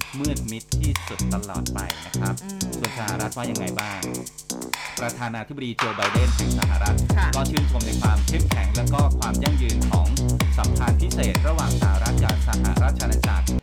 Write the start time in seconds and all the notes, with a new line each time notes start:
0.01 finger snap, shaker
0.13 shaker
0.25 B1, closed hi-hat
0.36 shaker
0.48 shaker
0.60 shaker
0.72 B1, closed hi-hat
0.84 mid tom, shaker
0.96 finger snap, shaker
1.07 finger snap, shaker
1.19 B1, closed hi-hat
1.31 shaker
1.43 shaker
1.55 B1, shaker
1.66 B1, closed hi-hat
1.78 shaker
1.90 finger snap, shaker
2.02 shaker
2.14 B1, closed hi-hat
2.26 shaker
2.37 shaker
2.49 shaker
2.61 B1, closed hi-hat
2.73 shaker
2.85 finger snap, shaker
2.96 shaker
3.08 B1, closed hi-hat, mid tom
3.20 shaker
3.32 shaker
3.44 B1, shaker
3.55 B1, closed hi-hat
3.67 shaker
3.79 finger snap, shaker
3.91 shaker
4.03 B1, closed hi-hat
4.14 shaker
4.26 shaker
4.38 shaker
4.50 B1, closed hi-hat
4.62 mid tom, shaker
4.74 finger snap, shaker
4.85 finger snap, shaker
4.97 B1, closed hi-hat
5.09 shaker
5.80 clap
6.03 clap
6.15 kick, crash, shaker
6.27 snare, shaker
6.39 B1, closed hi-hat, shaker
6.51 shaker
6.62 finger snap, kick, snare, shaker
6.74 closed hi-hat, shaker
6.86 B1, closed hi-hat, mid tom, shaker
6.98 shaker
7.09 kick, shaker
7.22 B1, shaker
7.33 B1, closed hi-hat, shaker
7.45 closed hi-hat, shaker
7.57 finger snap, kick, snare, shaker
7.69 shaker
7.80 B1, closed hi-hat, open hi-hat
7.93 shaker
8.04 kick, shaker
8.16 snare, shaker
8.28 B1, closed hi-hat, shaker
8.40 mid tom, shaker
8.51 finger snap, kick, snare, shaker
8.63 closed hi-hat, shaker
8.75 B1, closed hi-hat, shaker
8.87 shaker
8.99 kick, shaker
9.11 B1, shaker
9.22 B1, closed hi-hat, shaker
9.34 shaker
9.46 finger snap, kick, snare, shaker
9.58 shaker
9.70 B1, closed hi-hat, shaker
9.82 snare, shaker
9.93 kick, shaker
10.05 snare, shaker
10.17 B1, closed hi-hat, shaker
10.29 shaker
10.40 finger snap, kick, snare, shaker
10.52 closed hi-hat, shaker
10.64 B1, closed hi-hat, mid tom, shaker
10.76 shaker
10.88 kick, shaker
10.99 B1, shaker
11.11 B1, closed hi-hat, shaker
11.23 closed hi-hat, shaker
11.35 finger snap, kick, snare, shaker
11.47 shaker
11.59 B1, closed hi-hat, open hi-hat
11.71 shaker
11.82 kick, shaker
11.94 snare, shaker
12.06 B1, closed hi-hat, shaker
12.18 mid tom, shaker
12.29 finger snap, kick, snare, shaker
12.41 closed hi-hat, shaker
12.53 B1, closed hi-hat, shaker
12.65 shaker
12.76 kick, shaker
12.88 B1, shaker
13.00 B1, closed hi-hat, shaker
13.12 shaker
13.23 finger snap, kick, snare, shaker
13.36 shaker
13.46 B1, closed hi-hat, shaker